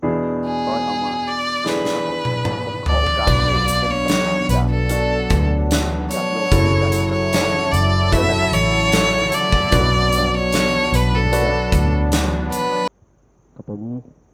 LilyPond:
<<
  \new Staff \with { instrumentName = "Violin" } { \time 4/4 \key b \dorian \tempo 4 = 75 r8 gis'4 d''8 b'4. d''8~ | d''8. cis''8. b'16 a'4 r8. cis''8~ | cis''8. cis''8. d''8 e''8 cis''4 d''8~ | d''8. cis''8. b'16 a'4 r8. b'8 | }
  \new Staff \with { instrumentName = "Grand piano" } { \time 4/4 \key b \dorian <d' e' gis'>2 <d' e' gis'>2 | <d' fis' b'>2 <d' fis' a'>2 | <e' fis' a'>2 <e' fis' a'>2 | <d' fis' b'>2 <d' fis' b'>2 | }
  \new Staff \with { instrumentName = "Grand piano" } { \clef bass \time 4/4 \key b \dorian <e, b,>1 | r1 | cis4. r2 r8 | <b, fis>4. r2 r8 | }
  \new Staff \with { instrumentName = "Analog synth pad" } { \time 4/4 \key b \dorian r1 | <fis b d'>1 | <cis e' a'>1 | <b d'>1 | }
  \new Staff \with { instrumentName = "Fingered electric bass" } { \clef bass \time 4/4 \key b \dorian r1 | b,,4. b,,4 d,4 r8 | fis,,4. fis,,4 a,,4 r8 | b,,4. b,,4 d,4 r8 | }
  \new DrumStaff \with { instrumentName = "Drums" } \drummode { \time 4/4 r4 r4 sn16 sn8 tommh16 toml8 tomfh16 tomfh16 | <cymc bd>8 hh8 <hh sn>8 hh8 hh8 <hh bd>8 <hh sn>8 hh8 | <hh bd>8 hh8 <hh sn>8 hh8 <hh bd>8 hh8 <hh sn>8 hh16 bd16 | <hh bd>8 hh8 <hh sn>8 hh8 hh8 <hh bd>8 <hh sn>8 hh8 | }
>>